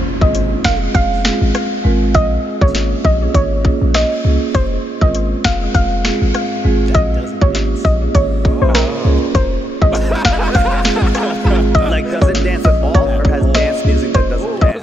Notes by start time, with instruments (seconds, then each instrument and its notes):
Already playing: impact
0.04 marimba F4 G#4
0.21 808-style bass G#1, marimba G#3 C4 F4 G#4, synth pluck D#5, kick
0.35 closed hi-hat
0.64 808-style bass F1, synth pluck F5, finger snap, kick, snare
0.81 marimba G#3 C4 F4 G#4
0.94 808-style bass F1, synth pluck F5, kick, closed hi-hat
1.24 marimba G#3 C4 F4 G#4, finger snap, snare
1.41 808-style bass G#1
1.55 cross-stick, closed hi-hat
1.84 808-style bass G#1, marimba G#3 C4 F4 A#4
2.14 808-style bass A#1, synth pluck D#5, kick, closed hi-hat
2.44 marimba F4 G#4
2.61 808-style bass G#1, marimba A#3 C#4 F4 G#4, synth pluck C#5, kick
2.75 snare, closed hi-hat
3.04 808-style bass A#1, marimba F4 G4, synth pluck D#5, kick
3.21 marimba A#3 C#4 F4 G#4
3.34 808-style bass G#1, synth pluck C#5, kick, closed hi-hat
3.64 marimba A#3 C#4 F4 G#4, kick
3.81 808-style bass A#1
3.94 synth pluck D#5, finger snap, cross-stick, snare, closed hi-hat
4.24 808-style bass C2, marimba A#3 C#4 F4 G#4
4.54 808-style bass F1, synth pluck C5, kick, closed hi-hat
4.84 marimba F4 G#4
5.01 808-style bass G#1, marimba G#3 C4 F4 A#4, synth pluck D#5, kick
5.15 closed hi-hat
5.44 808-style bass F1, synth pluck F5, finger snap, kick, snare
5.61 marimba G#3 C4 F4 G#4
5.74 808-style bass F1, synth pluck F5, kick, closed hi-hat
6.04 marimba G#3 C4 F4 G#4, finger snap, snare
6.22 808-style bass G#1
6.34 cross-stick, closed hi-hat
6.64 808-style bass G#1, marimba G#3 C4 F4 G#4
6.94 808-style bass A#1, synth pluck D#5, kick, closed hi-hat
7.24 marimba F4 G#4
7.41 808-style bass G#1, marimba A#3 C#4 F4 G4, synth pluck C#5, kick
7.55 snare, closed hi-hat
7.84 808-style bass A#1, marimba F4 G#4, synth pluck D#5, kick
8.01 marimba A#3 C#4 F4 G#4
8.15 808-style bass G#1, synth pluck C#5, kick, closed hi-hat
8.44 marimba A#3 C#4 F4 G#4, kick
8.62 808-style bass A#1, synth pluck C5
8.75 synth pluck A#4, finger snap, cross-stick, snare, closed hi-hat
9.04 808-style bass C2, marimba A#3 C#4 F4 G#4
9.35 808-style bass F1, synth pluck C5, kick, closed hi-hat
9.64 marimba F4 G#4
9.81 808-style bass G#1, marimba G#3 C4 F4 G#4, synth pluck D#5, kick
9.95 closed hi-hat
10.24 808-style bass F1, marimba F4 G#4, synth pluck F5, finger snap, kick, snare
10.41 marimba G#3 C4 F4 G#4
10.55 808-style bass F1, synth pluck F5, kick, closed hi-hat
10.84 marimba G#3 C4 F4 G#4, finger snap, snare
11.02 808-style bass G#1
11.15 cross-stick, closed hi-hat
11.44 808-style bass G#1, marimba G#3 C4 F4 G#4
11.75 808-style bass A#1, synth pluck D#5, kick, closed hi-hat
12.04 marimba F4 G#4
12.21 808-style bass G#1, marimba A#3 C#4 F4 G#4, synth pluck C#5, kick
12.35 snare, closed hi-hat
12.64 808-style bass A#1, marimba F4 G#4, synth pluck D#5, kick
12.81 marimba A#3 C#4 F4 G#4
12.95 808-style bass G#1, synth pluck C#5, kick, closed hi-hat
13.24 marimba A#3 C#4 F4 G#4, kick
13.41 808-style bass A#1
13.54 synth pluck D#5, finger snap, cross-stick, snare, closed hi-hat
13.84 808-style bass C2, marimba A#3 C#4 F4 G#4
14.14 808-style bass F1, synth pluck C5, kick, closed hi-hat
14.44 marimba F4 G#4
14.61 808-style bass G#1, marimba G#3 C4 F4 G#4, synth pluck D#5, kick